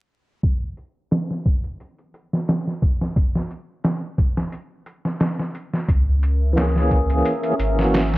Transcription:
0.43 kick medium
0.43 closed hi-hat medium
0.77 closed hi-hat medium
1.11 snare loud
1.11 closed hi-hat medium
1.31 snare soft
1.46 kick medium
1.46 closed hi-hat medium
1.64 closed hi-hat soft
1.80 closed hi-hat medium
1.99 closed hi-hat soft
2.14 closed hi-hat medium
2.33 snare soft
2.48 snare loud
2.48 closed hi-hat medium
2.67 snare soft
2.82 kick medium
2.82 closed hi-hat medium
3.01 snare soft
3.16 kick loud
3.16 closed hi-hat medium
3.35 snare soft
3.51 closed hi-hat medium
3.84 snare loud
3.84 closed hi-hat medium
4.18 kick medium
4.18 closed hi-hat medium
4.37 snare soft
4.52 closed hi-hat medium
4.86 closed hi-hat medium
5.05 snare soft
5.20 snare loud
5.20 closed hi-hat medium
5.39 snare soft
5.55 closed hi-hat medium
5.74 snare soft
5.87 7.22 C#2 medium
5.87 8.17 C#4 medium
5.87 8.17 A#4 medium
5.87 8.17 E5 medium
5.87 kick medium
5.87 closed hi-hat medium
6.23 closed hi-hat medium
6.53 7.37 E3 medium
6.53 7.39 A#3 medium
6.57 7.40 C#4 medium
6.57 snare loud
6.57 closed hi-hat medium
6.62 7.42 G#4 medium
6.76 snare soft
6.91 kick medium
6.91 closed hi-hat medium
7.10 closed hi-hat soft
7.25 closed hi-hat medium
7.42 7.53 E3 medium
7.42 7.54 A#3 medium
7.42 7.55 C#4 medium
7.42 closed hi-hat soft
7.46 7.55 G#4 medium
7.59 8.17 G#1 medium
7.59 closed hi-hat medium
7.75 8.17 E3 medium
7.75 8.17 A#3 medium
7.75 8.17 C#4 medium
7.75 snare soft
7.80 8.17 F#4 medium
7.94 snare loud
7.94 closed hi-hat medium
8.14 snare soft

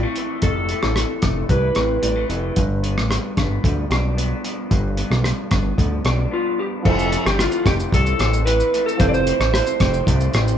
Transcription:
0.00 0.42 F2 medium
0.00 0.69 A3 soft
0.00 1.74 C4 medium
0.00 0.09 F4 medium
0.09 0.46 E4 medium
0.16 0.95 E3 soft
0.16 closed hi-hat soft
0.42 0.75 F1 loud
0.42 2.56 F2 medium
0.42 1.50 A4 medium
0.42 kick medium
0.42 closed hi-hat medium
0.69 1.22 A3 medium
0.69 closed hi-hat soft
0.83 1.04 A1 medium
0.83 cross-stick medium
0.96 1.49 E3 medium
0.96 cross-stick medium
0.96 closed hi-hat medium
1.22 1.44 F1 medium
1.22 2.01 A3 medium
1.22 kick medium
1.22 cross-stick medium
1.22 closed hi-hat medium
1.49 1.71 C2 medium
1.49 2.28 E3 medium
1.49 2.26 B4 medium
1.49 kick medium
1.49 closed hi-hat medium
1.75 1.98 A1 medium
1.75 2.62 C4 medium
1.75 cross-stick medium
1.75 closed hi-hat soft
2.02 2.24 A1 medium
2.02 2.16 G3 medium
2.02 closed hi-hat medium
2.16 2.62 A3 soft
2.29 2.51 F1 medium
2.29 2.62 E3 medium
2.29 closed hi-hat soft
2.56 2.98 G1 loud
2.56 4.70 G2 medium
2.56 kick medium
2.56 closed hi-hat medium
2.83 3.36 B3 medium
2.83 closed hi-hat soft
2.97 3.18 A1 medium
2.97 cross-stick medium
3.09 3.63 F3 medium
3.09 cross-stick medium
3.09 closed hi-hat medium
3.37 3.59 G1 medium
3.37 4.16 B3 medium
3.37 kick medium
3.37 cross-stick medium
3.37 closed hi-hat medium
3.64 3.85 D2 medium
3.64 4.44 F3 medium
3.64 kick medium
3.64 closed hi-hat medium
3.90 4.33 B1 medium
3.90 6.04 D4 medium
3.90 cross-stick medium
3.90 closed hi-hat soft
4.17 4.96 B3 medium
4.17 closed hi-hat medium
4.44 5.24 F3 medium
4.44 closed hi-hat soft
4.71 5.03 G1 loud
4.71 6.85 G2 medium
4.71 kick medium
4.71 closed hi-hat medium
4.97 5.49 B3 medium
4.97 closed hi-hat soft
5.11 5.32 B1 medium
5.11 cross-stick medium
5.24 5.77 F3 medium
5.24 cross-stick medium
5.24 closed hi-hat medium
5.51 5.73 G1 loud
5.51 6.30 B3 medium
5.51 kick medium
5.51 cross-stick medium
5.51 closed hi-hat medium
5.78 6.00 D2 loud
5.78 6.58 F3 medium
5.78 kick medium
5.78 closed hi-hat medium
6.05 6.26 B1 medium
6.05 6.86 D4 medium
6.05 cross-stick medium
6.05 closed hi-hat soft
6.31 6.91 B3 medium
6.31 6.60 F4 medium
6.58 7.39 F3 soft
6.58 6.66 G4 medium
6.83 7.18 F1 loud
6.83 9.00 F2 medium
6.83 8.94 F3 medium
6.83 8.95 C4 medium
6.83 7.65 C4 medium
6.83 8.96 E4 medium
6.83 7.26 A4 medium
6.83 kick medium
6.83 crash medium
6.88 8.97 A4 medium
6.99 shaker soft
7.12 7.91 A3 medium
7.12 closed hi-hat soft
7.12 shaker medium
7.25 7.47 G1 medium
7.25 7.40 G4 medium
7.25 cross-stick medium
7.25 shaker soft
7.39 8.45 E3 medium
7.39 7.67 F4 medium
7.39 cross-stick medium
7.39 closed hi-hat medium
7.39 shaker medium
7.52 shaker soft
7.66 7.87 F1 loud
7.66 8.18 C4 medium
7.66 7.74 G4 medium
7.66 kick medium
7.66 cross-stick medium
7.66 closed hi-hat medium
7.66 shaker medium
7.80 shaker soft
7.92 8.14 C2 medium
7.92 8.72 A3 medium
7.92 8.45 A4 medium
7.92 kick medium
7.92 closed hi-hat medium
7.92 shaker medium
8.06 shaker soft
8.19 8.62 A1 medium
8.19 9.00 C4 medium
8.19 cross-stick medium
8.19 closed hi-hat soft
8.19 shaker soft
8.34 shaker soft
8.46 9.52 E3 medium
8.46 8.83 B4 loud
8.46 closed hi-hat medium
8.46 shaker medium
8.60 shaker medium
8.73 9.26 A3 medium
8.73 closed hi-hat soft
8.73 shaker soft
8.86 9.00 A4 medium
8.86 shaker soft
8.97 9.32 F1 loud
8.97 10.57 F2 medium
8.97 10.56 F3 medium
8.97 10.57 C4 medium
8.97 10.57 E4 medium
8.97 9.07 C5 loud
8.97 kick loud
8.97 closed hi-hat medium
8.97 shaker medium
9.01 9.80 C4 medium
9.01 10.57 A4 medium
9.09 9.14 D5 medium
9.14 9.53 C5 medium
9.14 shaker soft
9.27 10.06 A3 medium
9.27 closed hi-hat soft
9.27 shaker soft
9.40 9.61 A1 medium
9.40 cross-stick medium
9.40 shaker soft
9.53 10.57 E3 medium
9.53 10.04 C5 medium
9.53 cross-stick medium
9.53 closed hi-hat medium
9.53 shaker medium
9.67 shaker soft
9.80 10.02 F1 loud
9.80 10.33 C4 medium
9.80 kick medium
9.80 cross-stick medium
9.80 closed hi-hat medium
9.80 shaker medium
9.94 shaker soft
10.07 10.28 C2 medium
10.07 10.57 A3 medium
10.07 kick medium
10.07 closed hi-hat medium
10.07 shaker medium
10.21 shaker soft
10.34 10.55 A1 medium
10.34 10.57 C4 medium
10.34 cross-stick medium
10.34 closed hi-hat soft
10.34 shaker soft
10.48 shaker soft

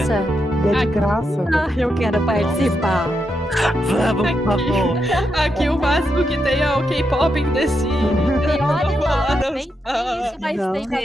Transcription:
0.00 0.14 D2 medium
0.00 0.22 A3 medium
0.00 0.22 D4 medium
0.00 0.22 F#4 medium
0.00 0.30 B4 loud
0.28 0.44 D2 medium
0.28 1.08 A3 medium
0.28 1.08 D4 medium
0.28 1.08 F#4 medium
0.28 0.51 A4 medium
0.51 0.68 D2 loud
0.51 1.17 A4 medium
0.74 0.91 D2 medium
0.97 1.14 D2 loud
1.21 1.45 D3 medium
1.44 1.60 D2 loud
1.67 1.83 D2 medium
1.90 2.06 E2 loud
1.90 2.10 B3 medium
1.90 2.10 E4 medium
1.90 2.10 G4 medium
2.13 2.29 E2 medium
2.13 2.93 B3 medium
2.13 2.93 E4 medium
2.13 2.93 G4 medium
2.13 2.23 B4 medium
2.36 2.52 E2 loud
2.36 2.79 D5 loud
2.59 2.75 E2 loud
2.82 2.98 E2 medium
2.82 3.07 E5 loud
3.05 3.21 E3 loud
3.05 3.30 A4 medium
3.28 3.45 E2 medium
3.28 3.53 B4 medium
3.51 3.76 A1 medium
3.51 3.74 A4 medium
3.74 3.91 B1 loud
3.74 3.94 B3 medium
3.74 3.94 D4 medium
3.74 3.94 F#4 medium
3.74 3.99 A4 medium
3.98 4.14 B1 medium
3.98 4.77 B3 medium
3.98 4.77 D4 medium
3.98 4.77 F#4 medium
3.98 5.36 B4 medium
4.21 4.37 B1 loud
4.44 4.60 B1 loud
4.67 4.83 B1 loud
4.90 5.06 B2 medium
5.13 5.29 B1 medium
5.36 5.52 B1 medium
5.59 5.75 C2 loud
5.59 5.79 C4 medium
5.59 5.79 D4 medium
5.59 5.79 E4 medium
5.82 5.98 C2 loud
5.82 6.62 C4 medium
5.82 6.62 D4 medium
5.82 6.62 E4 medium
5.82 6.07 C5 loud
6.05 6.22 C2 loud
6.05 6.53 D5 loud
6.28 6.45 C2 loud
6.51 6.68 C2 loud
6.51 6.99 C5 loud
6.74 6.91 C3 medium
6.98 7.14 C2 medium
6.98 7.43 B4 medium
7.20 7.53 D2 medium
7.20 7.60 A3 medium
7.20 7.60 D4 medium
7.20 7.60 F#4 medium
7.44 7.87 A4 medium
7.67 7.83 D2 medium
7.67 8.46 A3 medium
7.67 8.47 D4 medium
7.67 8.46 F#4 medium
7.90 8.06 D2 medium
7.90 9.01 D5 medium
8.13 8.29 D2 loud
8.36 8.52 D2 loud
8.59 8.75 D3 medium
8.82 8.98 D2 loud
9.05 9.21 A1 medium
9.05 9.27 E5 medium
9.28 9.42 B1 loud
9.28 9.38 B3 medium
9.28 9.38 D4 medium
9.28 9.38 F#4 medium
9.28 9.42 F#5 loud

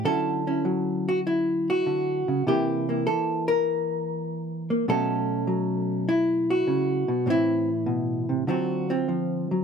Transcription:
0.05 1.85 D3 medium
0.05 0.64 F#3 soft
0.05 0.46 C#4 soft
0.05 0.47 E4 medium
0.05 1.06 A4 loud
0.47 2.43 C#4 soft
0.47 1.26 E4 soft
0.65 2.47 F#3 medium
1.09 1.19 F#4 medium
1.27 2.27 E4 medium
1.70 2.47 F#4 medium
1.86 2.27 D3 medium
2.28 2.46 C#3 medium
2.47 3.06 C3 medium
2.47 3.06 E3 soft
2.47 2.88 A#3 soft
2.47 2.88 E4 soft
2.47 3.06 G4 medium
2.89 4.68 A#3 soft
2.89 4.85 E4 soft
3.07 4.87 E3 medium
3.07 3.47 A4 medium
3.48 4.86 A#4 medium
4.70 4.85 A#3 soft
4.88 6.67 B2 medium
4.88 5.46 F#3 medium
4.88 7.27 A3 soft
4.88 6.08 C#4 soft
4.88 6.50 A4 loud
5.47 7.25 F#3 medium
6.09 7.09 E4 medium
6.50 7.28 F#4 medium
6.67 7.08 C#3 medium
7.08 7.27 B2 medium
7.26 8.45 A2 medium
7.26 8.47 E3 soft
7.26 7.69 C4 soft
7.30 8.49 E4 loud
7.86 8.28 B2 medium
8.29 8.47 C3 medium
8.47 9.64 D3 medium
8.47 9.08 F#3 medium
8.47 8.89 C4 medium
8.47 8.89 F4 medium
8.47 8.93 F#4 medium
8.90 9.64 C4 medium
8.90 9.64 F4 soft
9.08 9.50 F3 medium
9.51 9.64 F#3 medium

